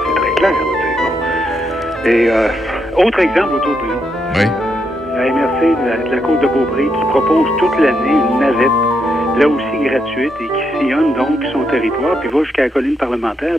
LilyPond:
<<
  \new Staff \with { instrumentName = "Flute" } { \time 2/4 \key a \minor \tempo 4 = 128 a'16 bis'16 a'16 bis'16 a'16 bis'16 a'16 bis'16 | c''16 a'16 c''16 a'16 d''16 e''16 d''16 e''16 | c''16 a'16 c''16 a'16 c''16 a'16 c''16 a'16 | r8 a''8 d'''8 c'''8 |
b''16 e''16 f''8 g''8 a''8 | r8 e''8 a''8 g''8 | fis''16 cis''16 dis''8 f''8 g''8 | \key d \minor r8 a''8 cis'''8 bes''8 |
a''16 e''16 f''8 g''8 a''8 | c'''8. bes''16 a''8 g''8 | e''4. r8 | g''8 f''8 e''8 cis''8 |
d''16 e''8 f''16 g''16 a''8 bes''16 | }
  \new Staff \with { instrumentName = "Oboe" } { \time 2/4 \key a \minor bis''8. b''16 bis''8 a''8 | b''8 a''8 gis''8 e''8 | c''4. r8 | r8 a'8 d''8 c''8 |
b'16 e'16 f'8 g'8 a'8 | e''2 | b'4 b'4 | \key d \minor cis''4 cis''4 |
d''2 | d''4 d''4 | cis''4 cis''8 d''8 | r8 d''16 r8. g''16 r16 |
r8 f''16 r8. f''16 r16 | }
  \new Staff \with { instrumentName = "Clarinet" } { \time 2/4 \key a \minor bis'2 | e''4 b'4 | c''4 e''8 d''8 | r8 a'8 d''8 c''8 |
b'16 e'16 f'8 g'8 a'8 | g'2 | fis'4 g'4 | \key d \minor g'4 g'4 |
f'2 | f'4 e'4 | e'4. r8 | g'8 f'8 e'8 cis'8 |
d'16 e'8 f'16 g'16 a'8 bes'16 | }
  \new Staff \with { instrumentName = "French horn" } { \time 2/4 \key a \minor dis'16 fis'16 dis'16 fis'16 dis'16 fis'16 dis'16 fis'16 | c'16 e'16 c'16 e'16 d'16 e'16 d'16 e'16 | c'16 e'16 c'16 e'16 c'16 e'16 c'16 e'16 | r8 a8 d'8 c'8 |
b16 e16 f8 g8 a8 | b2 | b4 b4 | \key d \minor a4 a4 |
a2 | bes4 bes4 | a4. r8 | r8 d'16 r8. cis'16 r16 |
r8 d'16 r8. d'16 r16 | }
  \new Staff \with { instrumentName = "Bassoon" } { \clef bass \time 2/4 \key a \minor dis,4 dis,4 | e,4 e,4 | a,4 a,4 | r8 a,8 d8 c8 |
b,16 e,16 f,8 g,8 a,8 | e,2 | dis,4 e,4~ | \key d \minor e,2 |
d,2 | bes,4 e,4 | a,4. r8 | d4 a,4 |
bes,4 f,4 | }
>>